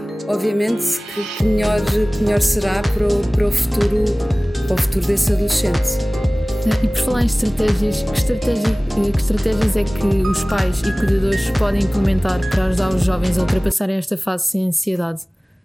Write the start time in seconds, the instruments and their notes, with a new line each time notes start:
Already playing: tine electric piano D#3 G#3 C#4 G#4, analog synth pad G#3 D#4 F4 C#5
0.09 vibraphone A#4
0.20 ride, shaker
0.32 tine electric piano D#3 G#3 C#4 F4, snare, shaker
0.44 vibraphone G4, ride, reverse cymbal, shaker
0.56 ride
0.68 tine electric piano D#3 G#3 C#4 F4, vibraphone F4, ride, shaker
0.82 shaker
1.40 tine electric piano F3 G#3 D#4 G4, vibraphone C5, kick, closed hi-hat, ride, impact, high conga, shaker
1.64 analog synth bass F1, vibraphone G#4, clap, open hi-hat, ride, low conga, shaker
1.78 tine electric piano F3 G#3 D#4 A#4, closed hi-hat, high conga, shaker
1.88 vibraphone G#4, kick, snare, clap, closed hi-hat, ride, shaker
2.02 analog synth bass F1, high bongo
2.12 open hi-hat, ride, high conga, shaker
2.26 tine electric piano F3 G#3 D#4 G4, vibraphone G#4, closed hi-hat, high bongo, low conga, shaker
2.36 analog synth bass C2, kick, closed hi-hat, ride, shaker
2.51 high conga
2.61 analog synth bass F1, tine electric piano F3 G#3 D#4 G4, vibraphone G#4, open hi-hat, ride, shaker
2.75 closed hi-hat, shaker
2.85 analog synth bass A#1, vibraphone A#4, kick, snare, clap, closed hi-hat, ride, shaker
2.99 ride, high conga
3.09 tine electric piano C#3 A#3 C4 G#4, snare, open hi-hat, ride, high bongo, shaker
3.23 analog synth bass A#1, closed hi-hat, low conga, shaker
3.33 tine electric piano C#3 A#3 C4 G#4, kick, closed hi-hat, ride, high conga, shaker
3.47 ride
3.57 analog synth bass A#1, open hi-hat, ride, shaker
3.71 tine electric piano C#3 A#3 C4 C5, closed hi-hat, ride, high conga, shaker
3.81 kick, snare, clap, closed hi-hat, ride, shaker
3.96 analog synth bass A#1, vibraphone A#4, high bongo
4.06 open hi-hat, ride, high conga, shaker
4.20 tine electric piano C#3 A#3 C4 G#4, snare, closed hi-hat, high bongo, low conga, shaker
4.30 analog synth bass F2, vibraphone G#4, kick, closed hi-hat, ride, low conga, shaker
4.44 ride, high conga
4.55 analog synth bass A#1, tine electric piano C#3 A#3 C4 G#4, vibraphone G4, open hi-hat, ride, shaker
4.68 closed hi-hat, shaker
4.78 analog synth bass A#1, kick, snare, clap, closed hi-hat, ride, shaker
4.93 high conga
5.03 tine electric piano C#3 A#3 C4 G#4, open hi-hat, ride, shaker
5.17 analog synth bass G#1, closed hi-hat, shaker
5.27 tine electric piano D#3 G#3 C4 G4, vibraphone D#5, kick, closed hi-hat, ride, high conga, shaker
5.51 analog synth bass G#1, vibraphone C5, clap, open hi-hat, ride, low conga, shaker
5.65 tine electric piano D#3 G#3 C4 A#4, closed hi-hat, high conga, shaker
5.75 vibraphone C5, kick, snare, clap, closed hi-hat, ride, shaker
5.89 analog synth bass G#1, high bongo
5.99 open hi-hat, ride, high conga, shaker
6.13 tine electric piano D#3 G#3 C4 G4, vibraphone C5, closed hi-hat, high bongo, low conga, shaker
6.24 analog synth bass D#2, kick, closed hi-hat, ride, shaker
6.37 high conga
6.48 analog synth bass G#1, tine electric piano D#3 G#3 C4 G4, vibraphone C5, open hi-hat, ride, shaker
6.62 closed hi-hat, shaker
6.72 analog synth bass G#1, vibraphone C5, kick, snare, clap, closed hi-hat, ride, shaker
6.86 ride, high conga
6.97 tine electric piano D#3 G#3 C4 G4, snare, open hi-hat, ride, high bongo, shaker
7.10 analog synth bass D#1, closed hi-hat, low conga, shaker
7.21 tine electric piano D#3 G#3 C#4 F4, kick, closed hi-hat, ride, high conga, shaker
7.35 ride
7.45 analog synth bass D#1, open hi-hat, ride, low conga, shaker
7.58 tine electric piano D#3 G#3 C#4 G#4, closed hi-hat, ride, high conga, shaker
7.69 kick, snare, clap, closed hi-hat, ride, shaker
7.83 analog synth bass D#1, vibraphone C#5, high bongo
7.93 open hi-hat, ride, high conga, shaker
8.07 tine electric piano D#3 G#3 C#4 F4, snare, closed hi-hat, high bongo, low conga, shaker
8.17 analog synth bass D#1, vibraphone C5, kick, closed hi-hat, ride, low conga, shaker
8.30 ride, high conga
8.42 analog synth bass A#1, tine electric piano D#3 G#3 C#4 F4, vibraphone D#5, open hi-hat, ride, shaker
8.55 closed hi-hat, shaker
8.66 analog synth bass D#1, kick, snare, clap, closed hi-hat, ride, shaker
8.79 high conga
8.90 tine electric piano D#3 G#3 C#4 F4, open hi-hat, ride, shaker
9.04 analog synth bass F1, closed hi-hat, shaker
9.14 tine electric piano F3 G#3 D#4 G4, analog synth pad G#3 F4 G4 D#5, kick, closed hi-hat, ride, high conga, shaker
9.38 analog synth bass F1, clap, open hi-hat, ride, low conga, shaker
9.52 tine electric piano F3 G#3 D#4 A#4, closed hi-hat, high conga, shaker
9.62 kick, snare, clap, closed hi-hat, ride, shaker
9.76 analog synth bass F1, high bongo
9.86 open hi-hat, ride, high conga, shaker
10.00 tine electric piano F3 G#3 D#4 G4, closed hi-hat, high bongo, low conga, shaker
10.11 analog synth bass C2, kick, closed hi-hat, ride, shaker
10.25 synth bell D#6, high conga
10.35 analog synth bass F1, tine electric piano F3 G#3 D#4 G4, open hi-hat, ride, shaker
10.49 synth bell F6, closed hi-hat, shaker
10.59 analog synth bass A#1, kick, snare, clap, closed hi-hat, ride, shaker
10.73 ride, high conga
10.83 tine electric piano C#3 A#3 C4 G#4, analog synth pad A#3 G#4 C5, synth bell G#6, snare, open hi-hat, ride, high bongo, shaker
10.97 analog synth bass A#1, synth bell G#6, closed hi-hat, low conga, shaker
11.08 tine electric piano C#3 A#3 C4 G#4, kick, closed hi-hat, ride, high conga, shaker
11.21 ride
11.32 analog synth bass A#1, synth bell A#6, open hi-hat, ride, shaker
11.45 tine electric piano C#3 A#3 C4 C5, closed hi-hat, ride, high conga, shaker
11.56 kick, snare, clap, closed hi-hat, ride, shaker
11.70 analog synth bass A#1, high bongo
11.81 open hi-hat, ride, high conga, shaker
11.94 tine electric piano C#3 A#3 C4 G#4, snare, closed hi-hat, high bongo, low conga, shaker
12.05 analog synth bass F2, kick, closed hi-hat, ride, low conga, shaker
12.18 ride, high conga
12.29 analog synth bass A#1, tine electric piano C#3 A#3 C4 G#4, open hi-hat, ride, shaker
12.42 synth bell G#6, closed hi-hat, shaker
12.53 analog synth bass A#1, kick, snare, clap, closed hi-hat, ride, shaker
12.67 high conga
12.77 tine electric piano C#3 A#3 C4 G#4, open hi-hat, ride, shaker
12.91 analog synth bass G#1, closed hi-hat, shaker
13.01 tine electric piano D#3 G#3 C4 G4, analog synth pad G#3 D#4 G4, kick, closed hi-hat, ride, high conga, shaker
13.25 analog synth bass G#1, clap, open hi-hat, ride, low conga, shaker
13.39 tine electric piano D#3 G#3 C4 A#4, closed hi-hat, high conga, shaker
13.49 kick, snare, clap, closed hi-hat, ride, shaker
13.63 analog synth bass G#1, high bongo